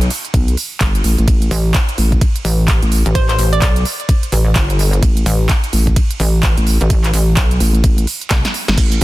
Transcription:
0.01 closed hi-hat
0.10 open hi-hat
0.25 closed hi-hat
0.34 B1, kick, closed hi-hat, ride
0.48 closed hi-hat
0.57 open hi-hat
0.81 G1, kick, clap, closed hi-hat, ride
0.95 closed hi-hat
1.04 A1, open hi-hat
1.18 A1, closed hi-hat
1.28 A1, kick, closed hi-hat, ride
1.42 closed hi-hat
1.51 A1, open hi-hat
1.74 kick, clap, closed hi-hat, ride
1.89 closed hi-hat
1.98 A1, open hi-hat
2.12 kick, closed hi-hat
2.21 kick, closed hi-hat, ride
2.36 closed hi-hat
2.45 A1, open hi-hat
2.68 kick, clap, closed hi-hat, ride
2.82 A1, closed hi-hat
2.92 open hi-hat
3.06 A1, closed hi-hat
3.15 C5, kick, closed hi-hat, ride
3.29 C5, clap, closed hi-hat
3.38 A1, open hi-hat
3.53 D5, closed hi-hat
3.62 B1 D5, kick, clap, closed hi-hat, ride
3.76 closed hi-hat
3.85 open hi-hat
4.00 closed hi-hat
4.09 kick, closed hi-hat, ride
4.23 closed hi-hat
4.32 A1, open hi-hat
4.56 G1, kick, clap, closed hi-hat, ride
4.70 closed hi-hat
4.79 open hi-hat
4.93 closed hi-hat
5.03 A1, kick, closed hi-hat, ride
5.17 closed hi-hat
5.26 A1, open hi-hat
5.49 kick, clap, closed hi-hat, ride
5.64 closed hi-hat
5.73 A1, open hi-hat
5.87 kick, closed hi-hat
5.96 kick, closed hi-hat, ride
6.11 closed hi-hat
6.20 A1, open hi-hat
6.43 kick, clap, closed hi-hat, ride
6.57 A1, closed hi-hat
6.67 open hi-hat
6.81 A1, closed hi-hat
6.90 kick, closed hi-hat, ride
7.04 clap, closed hi-hat
7.13 A1, open hi-hat
7.37 B1, kick, clap, closed hi-hat, ride
7.51 closed hi-hat
7.60 A1, open hi-hat
7.75 closed hi-hat
7.84 A1, kick, closed hi-hat, ride
7.98 closed hi-hat
8.07 open hi-hat
8.21 closed hi-hat
8.31 C2, kick, snare, clap, closed hi-hat, ride
8.45 snare, closed hi-hat
8.54 open hi-hat
8.68 G1, snare, closed hi-hat
8.78 A1, kick, closed hi-hat, ride, crash, shekere
8.91 closed hi-hat, shekere

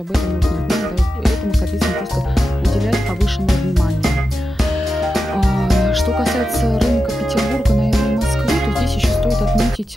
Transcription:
0.14 D#2 D#3 D#4 G4 A#4 D#5, kick, snare, closed hi-hat, tambourine
0.42 D#4 F4 G4 A#4 D#5, kick, closed hi-hat, tambourine
0.58 C#2
0.70 G4 A#4 D#5, snare, closed hi-hat, tambourine
0.86 muted upright bass stroke
0.97 D#2 G4, kick, closed hi-hat, tambourine
1.25 D#4, kick, snare, closed hi-hat, tambourine
1.54 D#2, kick, closed hi-hat, tambourine
1.67 closed hi-hat
1.81 F4 G4 A#4 D#5, snare, closed hi-hat, tambourine
1.97 A#4 G5
2.09 C2 C#5 A#5, closed hi-hat, tambourine
2.24 C2 A#4 G5
2.37 C#2 C#3 C#4 F4 G#4 C#5, kick, snare, closed hi-hat, tambourine
2.65 G#1 C#4 D#4 F4 G#4 C5, kick, closed hi-hat, tambourine
2.72 C#5
2.79 snare
2.92 G#4 C#5 F5, snare, closed hi-hat, tambourine
3.06 closed hi-hat
3.21 C#2 F4, kick, closed hi-hat, tambourine
3.49 C#3 C#4, kick, snare, closed hi-hat, tambourine
3.76 G#1 D#4, kick, closed hi-hat, tambourine
3.90 closed hi-hat
4.03 C2 G#4 C#5 F5, snare, closed hi-hat, tambourine
4.31 D2 C#4, closed hi-hat, tambourine
4.59 D#2 D#3 D#4 G4 A#4 D#5, kick, snare, crash, tambourine
4.86 D#4 F4 G4 A#4, closed hi-hat, tambourine
5.02 G5, snare
5.15 A#3 D#4 G4 A#4 D#5, snare, closed hi-hat, tambourine
5.43 C2 D#4 G4 A#4, kick, closed hi-hat, tambourine
5.58 F5
5.70 A#1 D#4 F4 G#4 C5 D#5, kick, snare, closed hi-hat, tambourine
5.97 D#2 D#4 G4 A#4, closed hi-hat, tambourine
6.13 G5
6.23 A#3 D#4 F4 G4 A#4, snare, closed hi-hat, tambourine
6.28 D#5 F5
6.53 C2 D#4 G4 A#4 D#5, closed hi-hat, tambourine
6.70 D#5
6.81 C#2 C#3 C#4 F4 G#4 C#5 F5, kick, snare, closed hi-hat, tambourine
7.08 C#2 C#4 D#4 F4 G#4, closed hi-hat, tambourine
7.37 G#4 C#5 F5, snare, closed hi-hat, tambourine
7.51 closed hi-hat
7.65 C2 F4, kick, closed hi-hat, tambourine
7.91 C#2 C#4 F4 G#4 C5, kick, snare, closed hi-hat, tambourine
8.21 C2 D#4 G4 A#4, closed hi-hat, tambourine
8.48 C#2 C#4 F4 G#4 C#5 F5, snare, closed hi-hat, tambourine
8.75 E1 C#4 F4 G#4 C#5 F5, closed hi-hat, tambourine
8.96 F5
9.03 F1 F4 G4 C5 D#5, kick, snare, closed hi-hat, tambourine
9.10 G#4
9.30 G4, closed hi-hat, tambourine
9.45 F5, snare
9.58 G#4 C5 F5, snare, closed hi-hat, tambourine

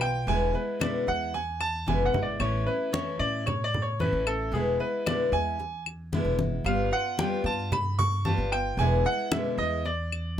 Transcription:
Already playing: B1
0.01 B3 F4 G5, claves
0.27 E1 B2 D3 G#3 B3 E4 G#5, high conga
0.53 G#3 B3 E4 B4, high conga
0.79 B2 D3 G#3 B3 E4 D5, high conga, claves
1.07 E2 G#3 B3 E4 F#5, high conga
1.34 G#5, muted steel-string acoustic guitar stroke, high conga
1.61 A5, high conga, claves
1.86 F#1 B2 D3 G#3 B3 E4 G#5, high conga
2.05 F#5
2.13 G#1 G#3 B3 E4, low conga
2.23 D5
2.39 A1 E3 A3 C#4 E4 C#5, high conga, claves
2.66 A3 C#4 E4 B4, high conga
2.92 E3 A3 C#4 E4 C#5, high conga
3.19 A2 A3 C#4 E4 D5, high conga
3.46 C#5, muted steel-string acoustic guitar stroke, high conga, low conga, claves
3.64 D5
3.74 high conga, low conga
3.82 C#5
3.99 E3 A3 C#4 E4 B4, high conga
4.12 A1
4.26 A3 C#4 E4 A4, claves
4.52 E1 B2 D3 G#3 B3 E4 G#4, high conga
4.79 G#3 B3 E4 B4, high conga
5.06 B2 D3 G#3 B3 E4 D5, high conga, claves
5.32 E2 G#3 B3 E4 G#5, high conga
5.59 muted steel-string acoustic guitar stroke, high conga
5.86 high conga, claves
6.12 B2 D3 G#3 B3 E4, high conga
6.25 E1
6.39 G#3 B3 E4, high conga
6.64 G1 G3 B3 F4 F5, high conga, claves
6.91 B3 F4 F#5, high conga
7.17 G3 B3 F4 G5, high conga
7.44 G2 B3 F4 A5, high conga
7.72 B5, muted steel-string acoustic guitar stroke, high conga, low conga, claves
7.99 C#6, high conga, low conga
8.25 G3 B3 F4 A5, high conga
8.38 G1
8.52 B3 F4 G5, claves
8.77 E1 B2 D3 G#3 B3 E4 G#5, high conga
9.05 G#3 B3 E4 F#5, high conga
9.32 B2 D3 G#3 B3 E4 E5, high conga, claves
9.58 E2 G#3 B3 E4 D#5, high conga
9.85 D5, muted steel-string acoustic guitar stroke, high conga
10.12 high conga, claves

